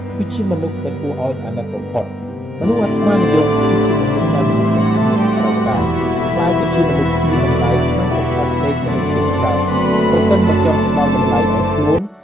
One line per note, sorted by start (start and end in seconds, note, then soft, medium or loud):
0.00 0.89 G2 soft
0.00 2.42 G2 soft
0.00 0.51 B3 soft
0.00 1.79 B3 medium
0.00 0.09 B4 soft
0.00 2.22 B4 soft
0.08 0.49 E3 soft
0.08 0.47 D4 soft
0.08 0.48 B4 soft
0.51 0.95 F#3 soft
0.51 0.90 B3 soft
0.51 0.90 B4 soft
0.94 1.63 D3 soft
0.94 1.38 G3 soft
1.36 1.79 A3 soft
1.36 1.76 B3 soft
1.36 1.76 B4 soft
1.79 2.23 B3 soft
1.79 2.18 D4 soft
1.79 2.18 B4 soft
2.22 2.59 B3 soft
2.22 2.59 B4 soft
2.26 2.65 C3 soft
2.61 5.72 A1 medium
2.61 4.14 A2 medium
2.61 5.72 A2 medium
2.61 2.99 A3 medium
2.61 3.38 C4 medium
2.61 4.21 D4 medium
2.61 4.93 E4 medium
2.61 4.15 G4 medium
2.61 4.15 D5 loud
2.61 4.16 C6 medium
2.65 4.16 D3 loud
2.82 3.14 G4 medium
3.02 3.41 C4 medium
3.02 3.33 E5 medium
3.22 3.53 C5 medium
3.41 4.18 G3 medium
3.41 3.81 C4 medium
3.41 4.18 D4 medium
3.41 3.73 E5 medium
3.62 3.93 G4 medium
3.81 4.97 D4 medium
3.81 4.12 E5 soft
4.01 4.31 C5 medium
4.17 4.78 E3 medium
4.17 4.51 E3 soft
4.17 4.95 G3 medium
4.17 4.96 C4 medium
4.17 4.78 E4 medium
4.17 5.72 G4 medium
4.17 4.76 E5 medium
4.17 5.72 C6 medium
4.40 4.70 G4 soft
4.59 4.90 E5 medium
4.75 4.96 F#3 medium
4.75 4.97 F#4 medium
4.75 5.09 C5 medium
4.75 4.97 F#5 medium
4.95 6.54 G3 medium
4.95 5.75 A3 medium
4.95 5.16 A3 medium
4.95 5.76 C4 medium
4.95 5.75 F#4 medium
4.95 5.18 A4 medium
4.95 5.29 E5 medium
4.95 5.16 A5 medium
5.16 5.35 G3 medium
5.16 5.48 G3 medium
5.16 5.37 G4 medium
5.16 5.36 G5 medium
5.34 5.76 G3 medium
5.34 5.77 F#4 medium
5.34 5.68 E5 medium
5.34 5.75 F#5 medium
5.56 5.76 C5 soft
5.73 8.87 E1 medium
5.73 8.87 E2 medium
5.73 7.27 E2 medium
5.73 7.29 E3 medium
5.73 6.51 B3 medium
5.73 6.15 B3 medium
5.73 6.51 E4 medium
5.73 7.30 E4 loud
5.73 8.05 F#4 medium
5.73 7.28 E5 loud
5.73 8.04 B5 medium
5.95 6.26 F#4 medium
6.15 6.53 A3 medium
6.15 6.46 E5 medium
6.33 6.65 B4 medium
6.53 6.92 E3 medium
6.53 7.32 C4 medium
6.53 8.06 E4 medium
6.53 7.30 B4 medium
6.53 6.84 E5 medium
6.73 7.04 F#4 soft
6.93 7.31 E3 medium
6.93 7.25 E5 medium
7.13 7.44 B4 medium
7.30 7.63 B2 medium
7.30 8.10 D3 medium
7.30 7.68 F#3 medium
7.30 8.08 B3 medium
7.30 8.10 D4 medium
7.30 8.10 D5 loud
7.52 7.83 F#4 soft
7.69 8.08 F#3 medium
7.69 8.02 E5 medium
7.92 8.22 B4 medium
8.09 8.87 E3 medium
8.09 8.70 E3 medium
8.09 8.85 B3 medium
8.09 8.70 E4 medium
8.09 8.48 F#4 medium
8.09 8.48 G4 medium
8.09 8.41 E5 medium
8.09 8.88 E5 medium
8.09 8.85 B5 medium
8.31 8.61 F#4 medium
8.49 8.89 E4 medium
8.49 8.87 F#4 medium
8.49 8.80 E5 medium
8.69 8.87 B4 medium
8.86 11.92 F#1 medium
8.86 10.41 F#2 medium
8.86 11.92 F#2 medium
8.86 9.66 D3 medium
8.86 9.27 A3 medium
8.86 9.67 C4 medium
8.86 9.38 D4 medium
8.86 9.66 D4 medium
8.86 10.18 D4 medium
8.86 9.66 D5 medium
8.86 10.14 C6 medium
9.09 9.40 D4 medium
9.26 9.67 C4 medium
9.26 9.60 C5 medium
9.50 9.81 D5 medium
9.67 11.20 F#3 medium
9.67 10.44 A3 loud
9.67 10.06 B3 medium
9.67 10.00 C4 medium
9.67 11.17 D4 medium
9.67 10.46 B4 medium
9.67 10.43 B5 loud
9.91 10.20 D4 medium
10.06 10.43 A3 medium
10.06 10.38 C4 medium
10.27 10.57 D5 medium
10.44 11.93 F#2 medium
10.44 10.81 A3 medium
10.44 11.97 A3 medium
10.44 11.92 D4 medium
10.44 11.97 A4 medium
10.44 11.97 A5 loud
10.44 11.92 C6 medium
10.64 10.94 D4 medium
10.82 11.19 C4 medium
10.82 11.13 C5 medium
11.02 11.32 D5 medium
11.20 11.57 E3 medium
11.20 11.96 A3 medium
11.20 11.96 C4 medium
11.20 11.51 C5 medium
11.40 11.70 D4 medium
11.58 11.96 D3 medium
11.58 11.89 C5 medium
11.79 11.97 D5 medium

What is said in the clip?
គឺជាមនុស្សដែលគួរឲ្យអាណិតបំផុតមនុស្សអាត្មានិយមគឺជាមនុស្សដែលមនុស្សគ្រប់គ្នាមិនត្រូវការคล้ายទៅជាមនុស្សគ្មានតម្លៃក្នុងប្រសាភ្នែកមនុស្សភាគច្រើនប្រសិនបើចង់ផ្ដល់តម្លៃឲ្យខ្លួន